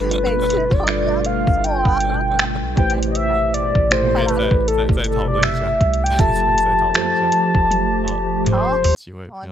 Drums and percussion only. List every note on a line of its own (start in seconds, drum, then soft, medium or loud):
0.11 closed hi-hat medium
0.50 closed hi-hat medium
0.71 kick medium
0.87 finger snap loud
0.87 closed hi-hat medium
1.25 closed hi-hat medium
1.47 kick medium
1.64 closed hi-hat medium
1.85 kick loud
2.00 closed hi-hat medium
2.39 finger snap loud
2.39 closed hi-hat medium
2.77 kick loud
2.77 closed hi-hat soft
2.90 closed hi-hat medium
3.03 closed hi-hat medium
3.15 closed hi-hat medium
3.54 closed hi-hat medium
3.75 kick medium
3.91 finger snap loud
3.91 closed hi-hat medium
4.28 closed hi-hat medium
4.51 kick medium
4.68 closed hi-hat medium
4.89 kick medium
5.04 closed hi-hat medium
5.43 finger snap loud
5.43 closed hi-hat medium
5.81 kick medium
5.81 closed hi-hat soft
5.94 closed hi-hat medium
6.06 closed hi-hat medium
6.19 kick loud
6.19 closed hi-hat medium
6.58 closed hi-hat medium
6.94 finger snap loud
6.94 closed hi-hat medium
7.32 closed hi-hat medium
7.55 kick medium
7.71 closed hi-hat medium
7.71 high tom medium
8.08 closed hi-hat medium
8.46 closed hi-hat medium
8.46 mid tom medium
8.84 floor tom loud
8.84 open hi-hat medium